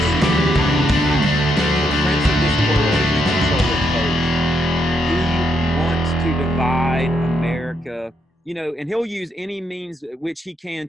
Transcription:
0.00 0.14 E1 medium
0.00 0.22 E2 medium
0.00 0.22 B2 medium
0.00 0.23 E3 medium
0.08 0.23 E4 medium
0.21 0.48 D2 medium
0.21 0.55 E2 medium
0.21 0.56 B2 medium
0.21 0.56 E3 medium
0.21 0.56 G4 medium
0.21 snare medium
0.21 open hi-hat medium
0.55 0.83 C#2 medium
0.55 0.87 E2 medium
0.55 0.88 B2 medium
0.55 0.88 E3 medium
0.55 1.23 D4 medium
0.55 kick medium
0.55 open hi-hat soft
0.89 1.16 D2 medium
0.89 1.24 D3 medium
0.89 1.25 A3 medium
0.89 1.26 D4 medium
0.89 kick loud
0.89 open hi-hat medium
1.23 1.50 D2 medium
1.23 1.57 D3 medium
1.23 1.57 A3 medium
1.23 open hi-hat soft
1.27 1.59 D4 medium
1.57 1.84 D2 medium
1.57 1.91 D3 medium
1.57 1.92 A3 medium
1.57 1.93 D4 medium
1.57 snare medium
1.57 open hi-hat medium
1.75 snare soft
1.91 2.17 D2 medium
1.91 2.24 D3 medium
1.91 2.24 A3 medium
1.91 2.25 D4 medium
1.91 open hi-hat soft
2.25 2.52 D2 medium
2.25 2.59 D3 medium
2.25 2.60 A3 medium
2.25 2.60 D4 loud
2.25 kick loud
2.25 snare soft
2.58 2.86 A2 medium
2.58 2.93 D3 medium
2.58 2.93 A3 medium
2.58 2.94 D4 medium
2.58 mid tom medium
2.76 kick medium
2.92 3.19 D2 medium
2.92 3.26 D3 medium
2.92 3.27 A3 medium
2.92 3.28 D4 medium
2.92 snare medium
3.25 3.52 F#2 medium
3.25 3.59 D3 medium
3.25 3.59 A3 medium
3.25 3.59 D4 medium
3.25 snare medium
3.41 floor tom medium
3.59 7.49 E1 medium
3.59 7.52 E2 medium
3.59 7.55 B2 medium
3.59 kick medium
3.59 crash medium
3.63 7.56 E3 medium

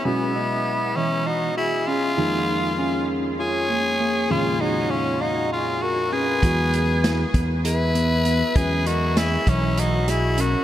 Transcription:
0.05 2.14 B2 medium
0.05 2.14 F#3 soft
0.05 2.14 G#3 medium
0.05 0.98 B3 medium
0.05 2.14 B3 medium
0.05 0.31 C#4 medium
0.05 0.96 E4 medium
0.36 0.88 D#5 medium
0.96 1.49 E3 medium
0.96 1.28 C#4 medium
0.96 1.29 E4 medium
1.27 1.57 D#4 medium
1.27 1.57 F#4 medium
1.57 1.89 E4 medium
1.57 1.83 F#4 medium
1.57 1.88 G#4 medium
1.87 2.14 C#4 medium
1.87 3.12 F4 medium
1.87 3.12 G#4 medium
2.17 4.26 F2 medium
2.17 4.26 D#3 soft
2.17 4.26 F3 medium
2.17 4.26 G#3 medium
2.17 4.27 A#3 medium
2.17 2.70 D#4 medium
2.79 3.31 C#4 medium
3.40 3.66 F4 medium
3.40 4.33 G#4 medium
3.40 4.32 C#5 medium
3.70 3.96 A#3 medium
4.00 4.26 A#3 medium
4.30 6.39 F2 medium
4.30 6.39 A#2 medium
4.30 6.39 C#3 medium
4.30 6.39 D#3 medium
4.30 6.39 G#3 medium
4.30 4.57 C#4 medium
4.30 4.62 F4 medium
4.30 4.63 G#4 medium
4.61 4.92 D#4 medium
4.61 5.13 D#4 medium
4.61 4.93 F#4 medium
4.91 5.23 C#4 medium
4.91 5.23 F4 medium
5.21 5.52 D#4 medium
5.21 5.52 F#4 medium
5.21 5.74 F5 medium
5.52 5.83 F4 medium
5.52 5.85 G#4 medium
5.82 6.14 F#4 medium
5.82 6.09 F#4 medium
5.82 6.15 A#4 medium
6.12 6.39 C#4 medium
6.12 7.38 G#4 medium
6.12 7.38 B4 medium
6.43 7.24 E2 medium
6.43 8.52 E3 medium
6.43 8.52 F#3 soft
6.43 8.52 G#3 medium
6.43 8.52 B3 medium
6.43 6.96 F#4 medium
6.43 kick loud
6.43 closed hi-hat medium
6.73 closed hi-hat medium
7.04 7.56 E4 medium
7.04 snare loud
7.04 closed hi-hat medium
7.34 8.42 E2 medium
7.34 kick medium
7.34 closed hi-hat medium
7.65 7.91 G#4 medium
7.65 8.58 B4 medium
7.65 8.59 E5 medium
7.65 closed hi-hat medium
7.95 8.21 B3 medium
7.95 closed hi-hat medium
8.25 8.52 B3 medium
8.25 closed hi-hat medium
8.55 9.36 E2 medium
8.55 10.63 E3 medium
8.55 10.63 F#3 medium
8.55 10.63 G#3 medium
8.55 10.63 B3 medium
8.55 8.82 C#4 medium
8.55 8.88 G#4 medium
8.55 8.89 B4 medium
8.55 kick medium
8.55 closed hi-hat medium
8.86 9.20 F#4 medium
8.86 9.20 A#4 medium
8.86 9.39 D#5 medium
8.86 closed hi-hat medium
9.17 9.50 E4 medium
9.17 9.50 G#4 medium
9.17 snare loud
9.17 closed hi-hat medium
9.47 10.55 B1 medium
9.47 10.00 E3 medium
9.47 9.81 C#4 medium
9.47 9.80 E4 medium
9.47 kick medium
9.47 closed hi-hat medium
9.77 10.11 D#4 medium
9.77 10.10 F#4 medium
9.77 closed hi-hat medium
10.08 10.42 E4 medium
10.08 10.34 F#4 medium
10.08 10.42 G#4 medium
10.08 snare soft
10.08 closed hi-hat medium
10.37 10.63 C#4 medium
10.37 10.63 F#4 medium
10.37 10.63 A#4 medium
10.37 closed hi-hat medium

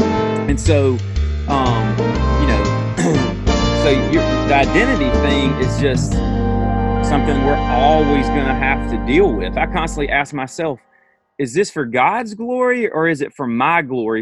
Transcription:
0.00 0.15 F2 medium
0.00 0.46 C3 loud
0.00 0.46 D#3 loud
0.00 0.14 G3 medium
0.00 0.46 G3 medium
0.00 0.14 A3 medium
0.00 0.46 A3 loud
0.00 0.14 C4 medium
0.00 0.46 C4 loud
0.00 0.15 D#4 medium
0.00 0.46 D#4 loud
0.00 0.15 A4 medium
0.00 0.46 A4 loud
0.15 0.64 A2 medium
0.49 kick medium
0.66 1.14 G2 medium
0.66 kick soft
0.66 hi-hat pedal medium
0.66 ride medium
0.99 ride medium
1.15 1.63 D2 medium
1.15 kick soft
1.15 ride medium
1.47 1.94 A2 medium
1.47 1.94 C3 medium
1.47 1.94 G3 medium
1.47 1.95 A3 medium
1.47 1.95 C4 medium
1.47 1.95 G4 loud
1.47 snare soft
1.65 2.13 A#1 loud
1.65 kick soft
1.65 hi-hat pedal medium
1.65 ride medium
1.96 2.60 G3 medium
1.96 2.15 G3 medium
1.96 2.61 A3 medium
1.96 2.14 A#3 medium
1.96 2.61 C4 medium
1.96 2.15 C4 medium
1.96 2.61 D#4 medium
1.96 2.14 D#4 medium
1.96 2.61 A4 medium
1.96 2.15 A#4 medium
1.96 ride medium
2.13 2.63 C2 medium
2.13 2.96 D#3 medium
2.13 2.96 G3 medium
2.13 2.97 A3 loud
2.13 2.96 C4 medium
2.13 2.97 D#4 medium
2.13 2.97 G4 loud
2.13 2.97 C5 loud
2.13 kick soft
2.13 ride medium
2.32 snare soft
2.49 snare medium
2.64 2.95 A1 loud
2.64 kick soft
2.64 hi-hat pedal medium
2.64 ride medium
2.96 muted upright bass stroke soft
2.96 ride medium
3.14 3.62 G1 loud
3.14 3.29 F3 loud
3.14 3.29 A#3 medium
3.14 3.29 A#3 loud
3.14 3.29 D4 medium
3.14 3.29 F4 medium
3.14 3.30 A4 medium
3.14 3.30 D5 loud
3.14 kick soft
3.14 ride medium
3.46 4.09 F3 medium
3.46 3.62 G3 medium
3.46 3.62 A#3 medium
3.46 4.09 A#3 loud
3.46 4.10 A#3 loud
3.46 3.62 C4 medium
3.46 4.09 D4 loud
3.46 3.62 F4 medium
3.46 4.10 F4 loud
3.46 3.62 A4 medium
3.46 4.10 A4 loud
3.46 4.10 D5 loud
3.46 kick medium
3.46 crash loud
3.63 4.11 A#1 medium
3.63 hi-hat pedal medium
3.95 4.11 G3 medium
3.95 4.11 A3 medium
3.95 4.11 C4 medium
3.95 4.12 D#4 medium
3.95 4.12 G4 medium
4.13 4.61 A1 medium
4.13 4.60 G3 medium
4.13 4.60 C4 loud
4.13 4.61 C4 medium
4.13 4.60 D#4 medium
4.13 4.60 G4 loud
4.13 4.60 A4 loud
4.13 4.60 D#5 loud
4.13 kick soft
4.13 ride medium
4.30 snare soft
4.46 snare soft
4.63 5.11 G1 medium
4.63 4.94 G3 medium
4.63 4.94 C4 loud
4.63 4.94 D#4 medium
4.63 4.94 G4 medium
4.63 4.94 A4 medium
4.63 4.94 D#5 loud
4.63 kick soft
4.63 hi-hat pedal medium
4.63 ride medium
4.96 5.96 G3 medium
4.96 5.96 A3 medium
4.96 5.96 C4 medium
4.96 5.96 D4 medium
4.96 5.96 G4 medium
4.96 5.96 A4 medium
4.96 5.96 D5 medium
4.96 ride medium
5.12 5.61 D2 medium
5.12 5.42 G3 medium
5.12 5.42 A3 soft
5.12 5.42 C4 medium
5.12 5.42 D4 medium
5.12 5.42 A4 medium
5.12 snare medium
5.29 snare medium
5.46 high tom medium
5.62 6.10 A1 loud
5.62 hi-hat pedal medium
5.62 high tom medium
5.78 high tom medium
5.94 high tom loud
6.00 10.03 G2 medium
6.05 10.08 G3 medium
6.10 10.11 G1 medium
6.10 10.11 G2 loud
6.10 10.11 D3 medium
6.10 10.11 F3 medium
6.10 10.14 A#3 medium
6.10 10.11 A#3 medium
6.10 10.12 F4 medium
6.10 10.11 A#4 medium
6.10 10.12 D5 medium
6.10 10.12 G5 medium
6.10 kick medium
6.10 crash medium
6.15 10.18 C4 medium
6.20 10.23 F4 medium
6.25 10.28 A#4 medium
6.45 cymbal swell soft
6.62 10.61 C5 soft
6.69 10.68 F5 soft
6.77 10.76 A5 soft
6.87 10.86 C6 soft
6.96 10.95 F6 soft
7.07 11.06 A6 soft
7.18 11.18 C7 soft

